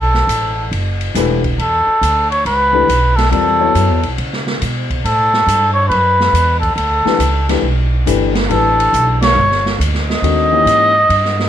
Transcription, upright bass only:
0.00 0.27 B1 medium
0.27 0.70 A1 medium
0.71 1.14 F#1 medium
1.15 1.57 E1 medium
1.58 1.85 E2 medium
1.87 muted upright bass stroke soft
2.01 2.43 D2 medium
2.45 2.87 C#2 medium
2.88 3.30 B1 medium
3.32 3.73 E2 medium
3.75 3.90 F#2 medium
3.90 4.03 E2 medium
4.03 4.17 B1 medium
4.18 4.60 C#3 medium
4.62 5.03 B2 medium
5.04 5.46 A2 medium
5.47 5.89 G2 medium
5.90 6.32 F#2 medium
6.33 6.75 E2 medium
6.76 7.03 D2 medium
7.05 muted upright bass stroke soft
7.19 7.61 C#2 medium
7.62 8.05 B1 medium
8.06 8.48 G1 medium
8.50 8.92 A1 medium
8.93 9.35 B1 medium
9.35 9.78 G1 medium
9.79 10.21 D2 medium
10.22 10.64 D#2 medium
10.65 11.08 G#2 medium
11.09 11.48 G2 medium

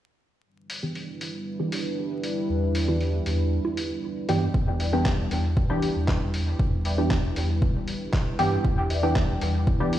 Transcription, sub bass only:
2.49 3.21 E2 medium
3.26 3.60 E2 medium
4.29 4.48 G2 medium
4.54 5.26 E2 loud
5.31 5.65 E2 loud
5.96 6.55 E2 medium
6.59 7.31 E2 loud
7.36 7.70 E2 loud
8.39 8.58 G2 medium
8.65 9.37 E2 medium
9.42 9.75 E2 medium

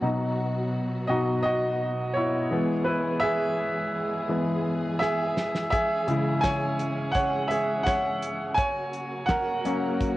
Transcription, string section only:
0.00 2.49 B2 medium
0.00 2.48 F#3 medium
0.00 5.68 B3 medium
0.00 2.48 F#4 medium
2.52 8.54 E3 medium
2.52 5.70 G#3 medium
2.52 8.54 G#4 medium
5.73 8.55 G#3 medium
5.73 8.55 C#4 medium
8.58 10.16 C#3 medium
8.58 10.16 F#3 medium
8.58 10.16 A#3 medium
8.58 10.16 F#4 medium

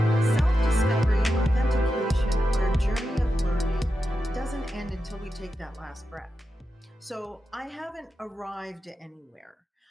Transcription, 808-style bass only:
0.00 0.36 A2 loud
0.39 0.83 A1 loud
0.82 1.02 A2 loud
1.03 1.26 A1 loud
1.25 1.37 E2 loud
1.35 1.45 A1 loud
1.46 1.87 A1 loud
2.10 2.72 E1 loud
2.75 2.95 E1 loud
3.17 3.79 E1 loud
3.82 4.85 E1 loud
4.89 5.51 E1 loud
5.53 5.87 A1 loud
5.85 6.16 C2 loud
6.17 6.59 A1 loud
6.60 7.22 A2 loud
7.25 7.69 A1 loud
7.68 7.88 A2 loud
7.89 8.12 A1 loud
8.10 8.23 E2 medium
8.21 8.31 A1 loud
8.32 8.73 A1 loud

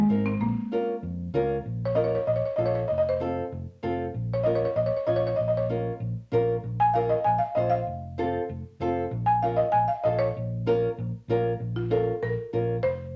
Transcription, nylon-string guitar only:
0.09 0.31 C4 medium
0.09 0.31 D#4 medium
0.09 0.31 A#4 medium
0.72 0.94 C#4 medium
0.72 0.94 F4 medium
0.72 0.94 A#4 medium
1.34 1.56 C#4 medium
1.34 1.56 F4 medium
1.34 1.56 A#4 loud
1.95 2.17 C#4 medium
1.95 2.18 F4 medium
1.95 2.18 A#4 medium
2.58 2.80 C#4 medium
2.58 2.80 F4 medium
2.58 2.80 A4 medium
3.20 3.42 C4 medium
3.20 3.43 F4 medium
3.20 3.43 A4 medium
3.83 4.05 C4 medium
3.83 4.05 F4 medium
3.83 4.05 A4 medium
4.45 4.67 C#4 medium
4.45 4.67 F4 medium
4.45 4.67 A#4 medium
5.07 5.29 C#4 medium
5.07 5.29 F4 medium
5.07 5.29 C#5 medium
5.69 5.91 C#4 medium
5.69 5.92 F4 medium
5.69 5.92 A#4 medium
6.32 6.54 C#4 medium
6.32 6.54 F4 medium
6.32 6.54 A#4 loud
6.95 7.16 C#4 medium
6.95 7.16 F4 medium
6.95 7.17 A#4 medium
7.56 7.78 C#4 medium
7.56 7.78 F4 medium
7.56 7.79 C5 medium
8.18 8.40 C4 loud
8.18 8.40 F4 medium
8.18 8.41 A4 loud
8.81 9.02 C4 medium
8.81 9.03 F4 medium
8.81 9.03 A4 medium
9.43 9.64 C#4 medium
9.43 9.65 F4 medium
9.43 9.65 A#4 medium
10.05 10.27 C#4 medium
10.05 10.27 F4 medium
10.05 10.27 A4 medium
10.66 10.88 C#4 loud
10.66 10.89 F4 medium
10.66 10.89 A#4 loud
11.29 11.51 C#4 loud
11.29 11.51 F4 medium
11.29 11.51 A#4 loud
11.90 12.12 C#4 medium
11.90 12.13 F4 medium
11.90 12.13 A#4 medium
12.53 12.75 C#4 medium
12.53 12.75 F4 medium
12.53 12.75 A#4 medium

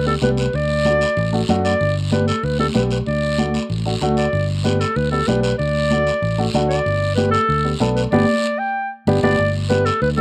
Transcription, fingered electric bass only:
0.00 0.16 D2 medium
0.22 0.47 C2 medium
0.54 1.04 D2 medium
1.17 1.42 A1 medium
1.49 1.74 F#2 medium
1.81 2.31 G1 medium
2.43 2.69 D2 medium
2.75 3.00 B1 medium
3.07 3.57 D2 medium
3.70 3.95 A1 medium
4.01 4.27 D2 medium
4.33 4.83 G1 loud
4.96 5.21 D2 medium
5.28 5.53 B1 medium
5.59 6.10 D2 medium
6.22 6.48 A1 medium
6.54 6.79 D2 medium
6.86 7.36 G1 medium
7.49 7.74 D2 medium
7.80 8.06 B1 medium
8.12 8.24 G1 medium
9.07 9.19 G1 medium
9.23 9.35 G1 medium
9.39 9.89 G1 medium
10.02 10.20 D2 loud

